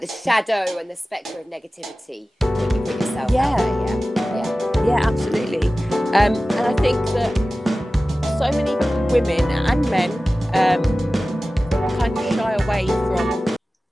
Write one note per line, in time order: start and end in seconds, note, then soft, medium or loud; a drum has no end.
0.09 closed hi-hat medium
0.67 closed hi-hat medium
1.25 closed hi-hat soft
1.83 closed hi-hat soft
2.41 2.66 G1 medium
2.41 3.34 G3 medium
2.41 3.35 B3 medium
2.41 3.35 F#4 medium
2.41 3.35 A4 medium
2.41 kick loud
2.41 closed hi-hat medium
2.41 muted conga soft
2.55 snare soft
2.55 closed hi-hat soft
2.55 muted conga soft
2.70 kick medium
2.70 closed hi-hat medium
2.70 high conga medium
2.86 snare soft
2.86 closed hi-hat soft
2.99 snare loud
2.99 muted conga soft
2.99 high conga medium
3.14 muted fingered electric bass stroke soft
3.14 muted conga soft
3.29 3.98 B1 medium
3.29 kick medium
3.29 closed hi-hat medium
3.43 closed hi-hat soft
3.43 low conga medium
3.56 4.51 G3 medium
3.56 4.51 B3 medium
3.56 4.16 F#4 medium
3.56 4.17 A4 medium
3.56 closed hi-hat medium
3.56 high conga soft
3.56 low conga medium
3.73 muted conga soft
3.87 closed hi-hat medium
3.87 high conga medium
4.01 closed hi-hat soft
4.16 4.31 D5 soft
4.16 4.30 F#5 medium
4.16 snare medium
4.16 muted conga soft
4.31 4.45 E5 medium
4.31 muted conga soft
4.31 high conga medium
4.44 4.59 B4 medium
4.44 4.60 D5 medium
4.44 closed hi-hat medium
4.44 low conga medium
4.60 4.88 G4 soft
4.60 4.88 B4 medium
4.60 closed hi-hat soft
4.74 5.22 D2 medium
4.74 5.68 F#3 medium
4.74 5.68 C4 medium
4.74 5.68 D4 medium
4.74 5.68 A4 medium
4.74 kick medium
4.74 closed hi-hat medium
4.74 muted conga soft
4.89 muted conga soft
5.03 kick medium
5.03 closed hi-hat medium
5.03 high conga medium
5.18 snare soft
5.18 closed hi-hat soft
5.33 snare medium
5.33 muted conga soft
5.33 high conga medium
5.47 closed hi-hat soft
5.47 muted conga soft
5.62 5.86 A1 medium
5.62 kick medium
5.62 closed hi-hat medium
5.77 closed hi-hat soft
5.77 low conga medium
5.90 6.78 F#3 medium
5.90 6.78 C4 medium
5.90 6.79 D4 medium
5.90 6.21 A4 medium
5.90 closed hi-hat medium
5.90 muted conga soft
5.90 high conga soft
5.90 low conga medium
6.05 closed hi-hat soft
6.20 6.48 C5 soft
6.20 6.48 E5 medium
6.20 kick medium
6.20 closed hi-hat medium
6.20 high conga medium
6.35 closed hi-hat soft
6.49 6.63 B4 medium
6.49 6.63 D5 medium
6.49 snare medium
6.49 muted conga soft
6.63 6.77 F#4 soft
6.63 6.83 A4 medium
6.63 closed hi-hat soft
6.63 muted conga soft
6.63 high conga medium
6.77 7.25 G1 medium
6.77 7.71 G3 medium
6.77 7.71 B3 medium
6.77 7.71 F#4 medium
6.77 6.85 G#4 medium
6.77 kick medium
6.77 closed hi-hat medium
6.77 low conga medium
6.85 7.75 A4 medium
6.93 closed hi-hat soft
7.06 closed hi-hat medium
7.06 muted conga soft
7.20 snare soft
7.20 closed hi-hat soft
7.35 kick medium
7.35 closed hi-hat medium
7.35 high conga medium
7.51 closed hi-hat soft
7.65 snare loud
7.65 high conga medium
7.80 muted fingered electric bass stroke soft
7.80 muted conga soft
7.94 8.64 D2 medium
7.94 kick medium
7.94 closed hi-hat medium
8.09 closed hi-hat soft
8.09 low conga medium
8.23 8.51 E5 medium
8.23 closed hi-hat medium
8.23 muted conga soft
8.23 high conga soft
8.23 low conga medium
8.51 8.65 B4 soft
8.51 8.66 D5 medium
8.51 closed hi-hat medium
8.51 high conga medium
8.66 8.94 G4 soft
8.66 8.94 B4 medium
8.66 closed hi-hat soft
8.79 9.28 C#2 medium
8.79 9.27 F3 medium
8.79 9.27 C#4 medium
8.79 9.27 D#4 medium
8.79 9.28 C5 medium
8.79 snare medium
8.96 muted conga soft
8.96 high conga medium
9.09 closed hi-hat medium
9.09 low conga medium
9.25 closed hi-hat soft
9.38 9.87 C2 medium
9.38 10.31 E3 medium
9.38 10.31 C4 medium
9.38 10.32 D4 medium
9.38 10.32 B4 medium
9.38 kick loud
9.38 closed hi-hat medium
9.38 muted conga soft
9.53 muted conga soft
9.67 kick medium
9.67 closed hi-hat medium
9.67 high conga medium
9.83 snare soft
9.83 closed hi-hat soft
9.96 snare loud
9.96 high conga medium
10.11 closed hi-hat soft
10.26 10.50 A1 medium
10.26 kick medium
10.26 closed hi-hat medium
10.40 closed hi-hat soft
10.40 low conga medium
10.54 10.62 D#3 medium
10.54 11.48 C4 medium
10.54 11.48 D4 medium
10.54 11.49 B4 medium
10.54 closed hi-hat medium
10.54 muted conga soft
10.54 high conga soft
10.54 low conga medium
10.61 11.51 E3 medium
10.70 muted fingered electric bass stroke soft
10.70 closed hi-hat soft
10.84 11.20 G1 medium
10.84 kick medium
10.84 closed hi-hat medium
10.84 high conga medium
10.99 closed hi-hat soft
11.14 snare medium
11.14 muted conga soft
11.28 closed hi-hat soft
11.28 muted conga soft
11.28 high conga medium
11.42 closed hi-hat medium
11.42 low conga medium
11.57 kick medium
11.57 closed hi-hat soft
11.71 11.96 G1 medium
11.71 12.64 G3 medium
11.71 11.93 B3 medium
11.71 12.65 B3 medium
11.71 11.86 F#4 medium
11.71 12.65 F#4 medium
11.71 11.86 A4 medium
11.71 12.65 A4 medium
11.71 11.85 D5 medium
11.71 kick medium
11.71 closed hi-hat medium
11.71 muted conga soft
11.86 muted clean electric guitar stroke soft
11.86 snare soft
11.86 muted conga soft
12.00 muted clean electric guitar stroke soft
12.00 kick medium
12.00 closed hi-hat medium
12.00 high conga medium
12.16 12.29 B3 soft
12.16 12.29 F#4 soft
12.16 12.30 A4 soft
12.16 12.30 D5 soft
12.16 snare soft
12.16 closed hi-hat soft
12.30 muted clean electric guitar stroke soft
12.30 snare loud
12.30 muted conga soft
12.30 high conga medium
12.44 muted fingered electric bass stroke soft
12.59 13.28 B1 medium
12.59 12.76 B3 medium
12.59 12.74 F#4 soft
12.59 12.73 A4 medium
12.59 12.74 E5 medium
12.59 kick medium
12.59 closed hi-hat medium
12.73 muted clean electric guitar stroke soft
12.73 closed hi-hat soft
12.73 low conga medium
12.87 13.56 G3 medium
12.87 13.56 B3 medium
12.87 13.56 F#4 medium
12.87 13.56 A4 medium
12.87 muted clean electric guitar stroke soft
12.87 closed hi-hat medium
12.87 muted conga soft
12.87 high conga soft
12.87 low conga medium
13.02 muted clean electric guitar stroke soft
13.02 muted conga soft
13.16 13.39 B3 medium
13.16 13.32 F#4 medium
13.16 13.32 A4 medium
13.16 13.32 D5 medium
13.16 closed hi-hat medium
13.16 high conga medium
13.31 muted clean electric guitar stroke soft
13.31 closed hi-hat soft
13.47 snare medium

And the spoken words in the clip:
the shadow and the spectre of negativity when you put yourself yeah. out there yeah. Yeah. Yeah absolutely. Um and i think that so many women and men um kind of shy away from